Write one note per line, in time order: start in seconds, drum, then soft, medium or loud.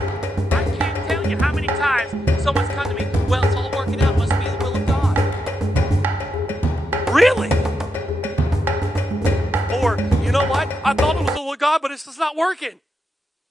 0.08 djembe slap medium
0.22 cowbell soft
0.22 djembe slap soft
0.22 djembe slap medium
0.37 bombo rim soft
0.37 djembe slap soft
0.37 djembe tone medium
0.37 high conga soft
0.37 djembe tone medium
0.51 bombo low loud
0.51 cowbell medium
0.51 djembe slap medium
0.51 djembe bass medium
0.51 low conga medium
0.66 djembe tone medium
0.66 high conga soft
0.80 bombo rim loud
0.80 djembe tone medium
0.95 bombo rim soft
0.95 cowbell soft
0.95 djembe slap medium
0.95 djembe tone medium
1.10 bombo rim soft
1.10 djembe slap medium
1.10 high conga soft
1.10 djembe bass medium
1.24 bombo rim soft
1.24 cowbell soft
1.24 djembe tone medium
1.24 high conga medium
1.39 bombo rim soft
1.39 bombo low medium
1.39 djembe slap medium
1.39 low conga medium
1.53 bombo rim soft
1.53 djembe tone medium
1.68 bombo rim loud
1.68 cowbell soft
1.68 djembe bass medium
1.84 djembe slap medium
1.98 cowbell soft
1.98 djembe slap soft
2.13 bombo rim soft
2.13 djembe slap soft
2.13 high conga medium
2.13 djembe tone soft
2.27 bombo low loud
2.27 cowbell soft
2.27 djembe slap medium
2.27 low conga medium
2.27 djembe bass medium
2.42 djembe slap soft
2.56 bombo rim medium
2.56 djembe tone loud
2.70 cowbell soft
2.70 djembe slap soft
2.70 high conga soft
2.70 djembe tone medium
2.85 djembe slap medium
2.85 djembe bass medium
2.99 cowbell soft
2.99 djembe slap soft
2.99 djembe tone medium
2.99 high conga medium
3.13 bombo low medium
3.13 djembe slap medium
3.13 djembe tone medium
3.13 high conga soft
3.13 low conga medium
3.28 djembe slap soft
3.28 djembe tone medium
3.28 djembe bass medium
3.43 bombo rim medium
3.43 cowbell soft
3.43 djembe tone medium
3.43 djembe bass medium
3.57 djembe slap medium
3.72 cowbell soft
3.72 djembe slap soft
3.72 djembe slap medium
3.86 djembe tone medium
3.86 high conga medium
3.88 djembe tone medium
4.01 bombo low medium
4.01 cowbell medium
4.01 djembe slap medium
4.01 djembe tone medium
4.01 djembe bass medium
4.01 low conga medium
4.17 djembe bass medium
4.31 bombo rim loud
4.31 djembe tone loud
4.44 bombo rim soft
4.44 cowbell soft
4.44 djembe slap medium
4.44 djembe tone medium
4.59 bombo rim soft
4.59 djembe slap medium
4.59 high conga soft
4.59 djembe bass medium
4.73 bombo rim soft
4.73 cowbell soft
4.73 high conga medium
4.73 djembe tone medium
4.87 bombo rim soft
4.87 bombo low loud
4.87 djembe slap medium
4.87 djembe tone medium
4.87 low conga medium
5.02 bombo rim soft
5.02 djembe tone medium
5.02 djembe bass medium
5.16 bombo rim loud
5.16 cowbell soft
5.16 djembe tone medium
5.16 djembe bass medium
5.32 djembe slap medium
5.46 cowbell soft
5.46 djembe slap soft
5.46 djembe slap medium
5.61 bombo rim soft
5.61 djembe slap soft
5.61 djembe tone medium
5.61 high conga medium
5.75 bombo low loud
5.75 cowbell medium
5.75 djembe slap medium
5.75 djembe tone medium
5.75 low conga medium
5.75 djembe bass medium
5.91 high conga soft
5.91 djembe bass medium
6.05 bombo rim loud
6.19 bombo rim soft
6.19 cowbell soft
6.19 djembe slap medium
6.19 djembe tone soft
6.33 bombo rim soft
6.33 high conga soft
6.33 djembe bass medium
6.48 bombo rim soft
6.48 cowbell soft
6.48 high conga medium
6.63 bombo rim soft
6.63 bombo low medium
6.63 djembe slap medium
6.63 low conga medium
6.78 bombo rim soft
6.78 djembe tone medium
6.92 bombo rim medium
6.92 cowbell soft
6.92 djembe bass medium
7.07 djembe slap medium
7.22 cowbell soft
7.22 djembe slap soft
7.22 djembe slap medium
7.36 bombo rim soft
7.36 djembe slap soft
7.36 djembe slap medium
7.36 djembe tone soft
7.36 high conga medium
7.51 bombo low medium
7.51 cowbell medium
7.51 djembe slap medium
7.51 djembe bass medium
7.51 low conga medium
7.65 djembe slap medium
7.65 high conga soft
7.80 djembe slap medium
7.94 bombo rim soft
7.94 cowbell soft
7.94 djembe slap medium
7.94 djembe tone medium
8.08 bombo rim soft
8.08 high conga soft
8.08 djembe bass medium
8.23 bombo rim soft
8.23 cowbell soft
8.23 high conga medium
8.38 bombo rim soft
8.38 bombo low loud
8.38 djembe slap medium
8.38 low conga medium
8.52 bombo rim soft
8.52 djembe tone medium
8.67 bombo rim medium
8.67 cowbell medium
8.67 djembe bass medium
8.82 djembe slap medium
8.82 djembe tone medium
8.95 cowbell soft
8.95 djembe slap soft
8.95 djembe tone medium
9.11 bombo rim soft
9.11 djembe slap soft
9.11 high conga medium
9.11 djembe tone soft
9.25 bombo low loud
9.25 cowbell medium
9.25 djembe slap medium
9.25 djembe tone medium
9.25 low conga medium
9.25 djembe bass medium
9.40 bombo rim soft
9.40 djembe slap soft
9.40 high conga soft
9.54 bombo rim loud
9.54 djembe slap soft
9.54 high conga soft
9.54 djembe tone medium
9.69 cowbell soft
9.69 djembe slap soft
9.69 djembe tone soft
9.69 high conga soft
9.82 djembe slap soft
9.82 djembe tone loud
9.82 djembe bass medium
9.98 bombo rim soft
9.98 cowbell soft
9.98 djembe slap soft
9.98 high conga medium
10.11 bombo rim soft
10.11 bombo low loud
10.11 djembe slap medium
10.11 djembe tone medium
10.11 low conga medium
10.26 bombo rim soft
10.26 djembe tone medium
10.40 bombo rim medium
10.40 cowbell soft
10.40 djembe slap soft
10.40 djembe bass medium
10.54 bombo rim soft
10.54 djembe slap loud
10.54 djembe slap medium
10.70 cowbell soft
10.70 djembe slap soft
10.85 djembe slap soft
10.85 djembe tone soft
10.85 high conga medium
10.98 bombo low medium
10.98 cowbell medium
10.98 djembe slap loud
10.98 djembe slap medium
10.98 djembe bass medium
11.21 djembe tone medium
11.27 bombo rim medium
11.27 djembe slap loud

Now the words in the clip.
I can't tell you how many times someone's come to me, well, it's all working out, must be the will of God. Really? Or, you know what? I thought it was the will of God, but it's just not working.